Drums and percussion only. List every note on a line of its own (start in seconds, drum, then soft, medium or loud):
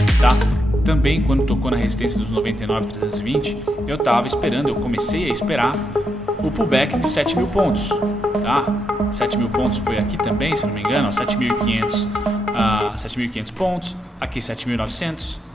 0.08 kick loud
0.08 clap loud
0.08 closed hi-hat medium
0.08 ride medium
0.20 ride medium
0.30 open hi-hat medium
0.30 ride medium
0.41 cross-stick medium
0.41 closed hi-hat medium
0.41 ride medium